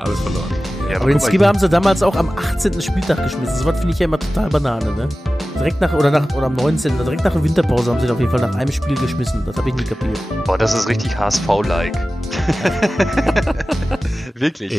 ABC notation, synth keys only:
X:1
M:4/4
L:1/16
Q:1/4=101
K:Am
V:1 name="Synth keys"
[CEGAc]2 z [CEGAc]4 z6 z [A,CFAc]2- | [A,CFAc]4 z [A,CFAc] [A,CFAd]4 z6 | [CDFAc]2 z [CDFAc]4 z6 z [G,B,EGB]2- | [G,B,EGB]4 z [G,B,EGB] [G,B,EGB]4 z6 |
[A,CEGA]2 z [A,CEGA]4 z6 z [A,CFAc]2- | [A,CFAc]4 z [A,CFAc] [A,CFAd]4 z6 |]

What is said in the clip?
alles verloren. Ja, Aber den guck mal, Skipper haben sie damals auch am 18. Spieltag geschmissen. So was finde ich ja immer total Banane, ne? Direkt nach, oder nach, oder am 19., direkt nach der Winterpause haben sie ihn auf jeden Fall nach einem Spiel geschmissen. Das habe ich nie kapiert. Boah, das ist richtig HSV-like. Wirklich.